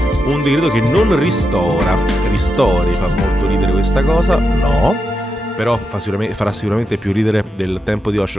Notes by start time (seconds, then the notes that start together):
Already playing: A#3 C4 D4 F4 A4 C5 D5 C6
0.00 muted conga, shaker
0.12 F1, kick, high conga, shaker
0.29 shaker
0.42 shaker
0.57 shaker
0.70 shaker
0.84 high conga, low conga, shaker
0.96 G3 A#3 D4 F4 A4 F5, kick, shaker
1.14 shaker
1.25 muted conga, low conga, shaker
1.40 kick, muted conga, shaker
1.54 shaker
1.69 high conga, shaker
1.80 G1 G3 A#3 D4 F4 A4, low conga, shaker
1.97 muted conga, shaker
2.09 snare, shaker
2.25 shaker
2.37 D2, kick, muted conga, high conga, shaker
2.53 shaker
2.65 G1, shaker
2.82 shaker
2.93 D1, shaker
3.09 high conga, shaker
3.18 G1 G3 A#3 D4 F4 A4 F5, kick
3.23 A4
4.33 cross-stick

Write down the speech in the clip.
un decreto che non ristora, ristori, fa molto ridere questa cosa, no, però fa sicuramente, farà sicuramente più ridere del tempo di Osho.